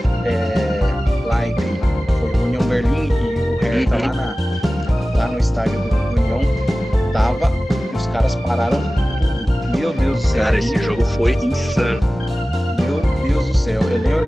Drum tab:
HH |x-x-x-x-x-x-x-x-|x-x-x-xxx-x-x-x-|x-x-x-xxx-x-x-x-|x-x-x-x-x-x-x-x-|
SD |---oo-------o---|----o-------o---|---oo------oo---|---oo-------o---|
BD |o-----o-o-o---o-|o-o---o-o-----o-|------o-o-o---o-|o-o---o-o-o-----|

HH |x-x-x-x-x-x-x-x-|x-x-x-x-x-xxx-x-|x-x-x-xxx-xxx-x-|
SD |---oo------oo---|----o-------o---|----o-------o---|
BD |o-----o-o-o---o-|o-o---o-o-----o-|------o-o-o---o-|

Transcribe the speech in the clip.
é, lá entre foi o União Berlim e o Hertha uhum. lá na lá no estádio do, do União, tava e os caras pararam tudo. Meu Deus do céu. Cara, esse jogo foi insano. Meu Deus do céu. Eu lembro